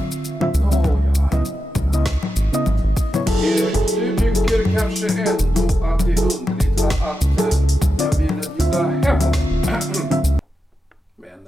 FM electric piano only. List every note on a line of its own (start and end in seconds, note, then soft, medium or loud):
0.00 0.36 D3 medium
0.00 0.37 C4 medium
0.00 0.37 F4 medium
0.00 0.38 E5 medium
0.40 0.48 D3 loud
0.40 0.48 C4 medium
0.40 0.48 F4 medium
0.40 0.49 E5 loud
0.70 0.78 D3 medium
0.70 0.78 C4 medium
0.70 0.79 F4 medium
0.70 0.79 E5 medium
1.31 1.43 C#3 medium
1.31 1.43 B3 medium
1.31 1.44 E4 medium
1.31 1.44 D#5 medium
1.92 2.04 C#3 medium
1.92 2.04 B3 medium
1.92 2.04 E4 medium
1.92 2.05 D#5 medium
2.52 2.64 C#3 medium
2.52 2.64 B3 medium
2.52 2.65 E4 medium
2.52 2.65 D#5 loud
3.13 3.21 C#3 medium
3.13 3.21 B3 medium
3.13 3.21 E4 medium
3.13 3.22 C#5 loud
3.26 3.67 F#3 loud
3.26 3.67 E4 medium
3.26 3.68 G#4 medium
3.26 3.68 A4 loud
3.73 4.30 F#3 medium
3.73 4.31 E4 medium
3.73 4.31 G#4 medium
3.73 4.31 A4 loud
4.33 5.21 F#3 medium
4.33 5.21 E4 medium
4.33 5.22 G#4 medium
4.37 5.23 A4 medium
5.25 5.33 F#3 loud
5.25 5.33 E4 medium
5.25 5.33 G#4 medium
5.25 5.33 A4 loud
5.56 5.63 F#3 medium
5.56 5.63 E4 medium
5.56 5.64 G#4 medium
5.56 5.64 A4 medium
6.16 6.28 F#3 medium
6.16 6.28 E4 medium
6.16 6.28 G#4 medium
6.16 6.29 A4 medium
6.77 6.88 F#3 medium
6.77 6.89 E4 medium
6.77 6.89 G#4 medium
6.77 6.89 A4 medium
7.37 7.49 F#3 medium
7.37 7.49 E4 medium
7.37 7.50 G#4 medium
7.37 7.50 A4 loud
7.98 8.05 D3 medium
7.98 8.06 C4 medium
7.98 8.06 F4 medium
7.98 8.06 D5 loud
8.59 9.16 D3 medium
8.59 9.16 C4 medium
8.59 9.16 F4 medium
8.59 9.16 E5 medium
9.18 10.06 D3 medium
9.18 10.06 C4 medium
9.18 10.07 F4 medium
9.22 10.08 E5 medium
10.10 10.18 D3 loud
10.10 10.18 C4 medium
10.10 10.18 F4 medium
10.10 10.19 E5 loud